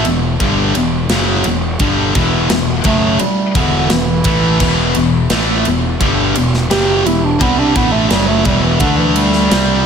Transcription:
0.05 picked electric bass E1, distorted electric guitar E2 B2, ride
0.40 picked electric bass G1, distorted electric guitar G2 D3 G3, kick, ride
0.74 picked electric bass E1, distorted electric guitar E2 B2, ride
1.09 picked electric bass F#1, distorted electric guitar F#2 C#3 F#3, snare, ride
1.44 picked electric bass E1, distorted electric guitar E2 B2, ride
1.79 picked electric bass G1, distorted electric guitar G2 D3 G3, kick, ride
2.15 picked electric bass E1, distorted electric guitar E2 B2 E3, kick, ride
2.50 picked electric bass E1, distorted electric guitar E2 B2, snare, ride
2.84 picked electric bass F#1, distorted electric guitar F#2 C#3 F#3, bass clarinet A3, kick, ride
3.19 bass clarinet G3, muted distorted electric guitar stroke, muted picked electric bass stroke, muted overdriven electric guitar stroke, ride
3.55 picked electric bass E1, distorted electric guitar E2 B2 E3, bass clarinet D3, kick, ride
3.90 picked electric bass E1, distorted electric guitar E2 B2, bass clarinet E3, snare, ride
4.24 picked electric bass A1, distorted electric guitar A2 E3 A3, kick, ride
4.60 picked electric bass E1, distorted electric guitar E2 B2 E3, kick, crash
4.95 picked electric bass E1, distorted electric guitar E2 B2, ride
5.30 picked electric bass A1, distorted electric guitar A2 E3 A3, snare, ride
5.65 picked electric bass E1, distorted electric guitar E2 B2, ride
6.01 picked electric bass G1, distorted electric guitar G2 D3 G3, kick, ride
6.36 picked electric bass E1, distorted electric guitar E2 B2, ride
6.54 snare
6.70 picked electric bass F#1, distorted electric guitar F#2 C#3 F#3, bass clarinet G4, snare, ride
7.05 picked electric bass E1, distorted electric guitar E2 B2, bass clarinet E4, ride
7.25 bass clarinet D4
7.39 picked electric bass C2, distorted electric guitar C3 G3 C4, bass clarinet B3, kick, ride
7.59 bass clarinet D4
7.74 picked electric bass A1, distorted electric guitar A2 E3 A3, bass clarinet B3, kick, ride
7.92 bass clarinet A3
8.09 picked electric bass F#1, distorted electric guitar F#2 C#3 F#3, bass clarinet G3, snare, ride
8.28 bass clarinet A3
8.44 picked electric bass E1, distorted electric guitar E2 B2 E3, bass clarinet G3, kick, ride
8.63 bass clarinet E3
8.80 picked electric bass D2, distorted electric guitar D3 A3 D4, bass clarinet D3, kick, ride
8.97 bass clarinet E3
9.15 bass clarinet G3, ride
9.33 snare
9.50 picked electric bass C2, distorted electric guitar C3 G3 C4, snare, ride

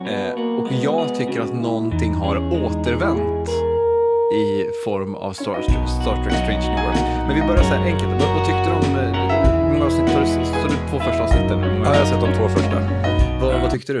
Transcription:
Already playing: clean electric guitar F#3
0.05 clean electric guitar B2, french horn B3
0.36 french horn A#3, clean electric guitar F#4
0.66 clean electric guitar G#3, french horn B3
0.98 clean electric guitar G#4
1.28 clean electric guitar C#3, french horn F#4
1.61 french horn E4
1.91 fingered electric bass E2, clean electric guitar E3, french horn D#4
2.24 french horn C#4, clean electric guitar G#4
2.54 clean electric guitar G#3, french horn D#4
2.86 clean electric guitar G#4
3.01 french horn E4
3.16 clean electric guitar B2, french horn G#4
3.47 clean electric guitar G#4, french horn A#4
5.38 upright piano C#4 C#5
5.54 upright piano D#4 F#4 B4 D#5
5.68 fingered electric bass B1, clean electric guitar B2, harmonium D#3 F#3 D#4 F#4, french horn D#4, kick, closed hi-hat
6.01 clean electric guitar F#4
6.30 clean electric guitar F#3 F#4, upright piano F#4 F#5, snare, closed hi-hat
6.34 upright piano D#5
6.63 clean electric guitar F#4
6.77 upright piano G#4 G#5
6.92 clean electric guitar A#2, upright piano F#4 F#5, snare, closed hi-hat
6.96 upright piano D#5
7.25 clean electric guitar G#2
7.41 upright piano D#4 D#5
7.56 fingered electric bass F#1, clean electric guitar F#2 F#3 C#4 F#4, harmonium C#3 G#3 A#3, french horn F#4, upright piano A#4 C#5, kick, closed hi-hat
7.60 upright piano C#4 G#4, clean electric guitar A#4
7.89 clean electric guitar F#4
8.19 clean electric guitar F#3 A#4, snare, closed hi-hat
8.51 clean electric guitar F#4
8.82 clean electric guitar C#3, snare, closed hi-hat
9.14 upright piano F#4 F#5, clean electric guitar A#4
9.29 upright piano E4 G#4 B4 E5
9.44 fingered electric bass E1, harmonium B2 E3 E4 G#4, clean electric guitar E3, french horn E4, kick, closed hi-hat
9.77 clean electric guitar G#4
10.07 clean electric guitar G#3 B4, upright piano F#4 B4 F#5, snare, closed hi-hat
10.40 clean electric guitar G#4
10.53 upright piano G#4 B4 G#5
10.69 clean electric guitar B2, snare, closed hi-hat
11.00 upright piano E4 E5, clean electric guitar B4
11.31 fingered electric bass F#1, clean electric guitar F#2, harmonium A#2 F#3 C#4 F#4, upright piano D#4 F#4 A#4 D#5, french horn F#4, kick, closed hi-hat
11.63 upright piano C#4 C#5, clean electric guitar F#4
11.93 clean electric guitar F#3 A#4, upright piano D#4 D#5, snare, closed hi-hat
12.25 upright piano C#4 C#5, clean electric guitar F#4
12.56 clean electric guitar G#2, upright piano C#4 C#5, snare, closed hi-hat
12.64 upright piano D#5
12.71 upright piano C#4 C#5
12.87 clean electric guitar A#2, upright piano C#4 C#5
13.04 upright piano D#4 F#4 B4 D#5
13.19 fingered electric bass B1, clean electric guitar B2, french horn D#4, kick, closed hi-hat
13.50 upright piano E4 E5, clean electric guitar F#4

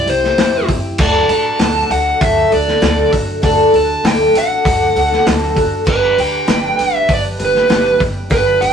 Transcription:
0.06 upright bass C2, twelve-string acoustic guitar C4 E4 G4, lead electric guitar C5, open hi-hat
0.23 snare
0.38 upright bass E2, twelve-string acoustic guitar C3 G3 C4 E4 G4, snare, open hi-hat
0.69 twelve-string acoustic guitar C4 E4 G4, kick, open hi-hat
0.98 upright bass D2, twelve-string acoustic guitar D3 A3 D4 F#4 A4, lead electric guitar D5, kick, crash
1.28 upright bass A2, twelve-string acoustic guitar D4 F#4 A4, lead electric guitar A5, open hi-hat
1.59 upright bass D2, twelve-string acoustic guitar D3 A3 D4 F#4 A4, snare, open hi-hat
1.90 upright bass D2, twelve-string acoustic guitar D4 F#4 A4, lead electric guitar F#5, open hi-hat
2.20 upright bass D2, twelve-string acoustic guitar A3 D4 F#4 A4, lead electric guitar E5, kick, open hi-hat
2.50 upright bass D2, twelve-string acoustic guitar D4 F#4 A4, lead electric guitar D5, open hi-hat
2.67 snare
2.81 upright bass D2, twelve-string acoustic guitar D3 A3 D4 F#4 A4, snare, open hi-hat
3.11 upright bass D2, twelve-string acoustic guitar D4 F#4 A4, kick, open hi-hat
3.42 upright bass D2, twelve-string acoustic guitar D3 A3 D4 F#4 A4, lead electric guitar D5, kick, open hi-hat
3.73 upright bass D2, twelve-string acoustic guitar D4 F#4 A4, lead electric guitar A5, open hi-hat
4.04 upright bass D2, twelve-string acoustic guitar D3 A3 D4 A4, lead electric guitar G5, snare, open hi-hat
4.34 upright bass A1, twelve-string acoustic guitar F#4 A4, open hi-hat
4.38 twelve-string acoustic guitar D4, lead electric guitar F#5
4.65 upright bass D2, twelve-string acoustic guitar A3 D4 F#4 A4, kick, open hi-hat
4.95 upright bass D2, twelve-string acoustic guitar D4 F#4 A4, open hi-hat
5.12 snare
5.26 upright bass D2, twelve-string acoustic guitar D3 A3 D4 F#4 A4, snare, open hi-hat
5.55 twelve-string acoustic guitar D4 F#4 A4, kick, open hi-hat
5.84 upright bass G1, twelve-string acoustic guitar G2 D3 G3 D4 G4 B4, lead electric guitar B4, kick, crash
6.17 upright bass D2, twelve-string acoustic guitar G3 D4 G4 B4, lead electric guitar G5, open hi-hat
6.47 upright bass G1, twelve-string acoustic guitar G2 D3 G3 D4 G4 B4, snare, open hi-hat
6.78 upright bass G1, twelve-string acoustic guitar G3 D4 G4 B4, open hi-hat
6.84 lead electric guitar E5
7.07 upright bass G1, twelve-string acoustic guitar G3 D4 G4 B4, kick, open hi-hat
7.13 lead electric guitar D5
7.39 upright bass G1, twelve-string acoustic guitar G3 D4 G4 B4, open hi-hat
7.45 lead electric guitar B4
7.55 snare
7.68 upright bass G1, twelve-string acoustic guitar G2 D3 G3 D4 G4 B4, snare, open hi-hat
7.98 upright bass G1, twelve-string acoustic guitar G4 B4, kick, open hi-hat
8.30 upright bass G1, twelve-string acoustic guitar G2 D3 G3 D4 G4 B4, lead electric guitar B4, kick, open hi-hat
8.60 upright bass G1, twelve-string acoustic guitar G3 D4 G4 B4, lead electric guitar G5, open hi-hat

